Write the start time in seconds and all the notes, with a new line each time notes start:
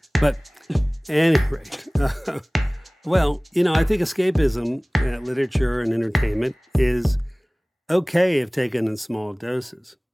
0.03 cabasa
0.15 finger snap, kick, cabasa
0.33 cabasa
0.45 cabasa
0.63 cabasa
0.75 kick, cabasa
0.93 cabasa
1.05 cabasa
1.23 cabasa
1.35 finger snap, kick, cabasa
1.53 cabasa
1.65 cabasa
1.83 cabasa
1.95 kick, cabasa
2.13 cabasa
2.25 cabasa
2.43 cabasa
2.55 finger snap, kick, cabasa
2.73 cabasa
2.85 cabasa
3.03 cabasa
3.15 kick, cabasa
3.33 cabasa
3.45 cabasa
3.63 cabasa
3.75 finger snap, kick, cabasa
3.93 cabasa
4.05 cabasa
4.23 cabasa
4.35 kick, cabasa
4.53 cabasa
4.65 cabasa
4.83 cabasa
4.95 finger snap, kick, cabasa
5.13 cabasa
5.25 cabasa
5.43 cabasa
5.55 kick, cabasa
5.73 cabasa
5.85 cabasa
6.03 cabasa
6.15 finger snap, kick, cabasa
6.33 cabasa
6.45 cabasa
6.63 cabasa
6.75 kick
7.05 kick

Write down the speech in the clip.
But any rate, uh, well, you know, I think escapism, uh, literature and entertainment is okay if taken in small doses.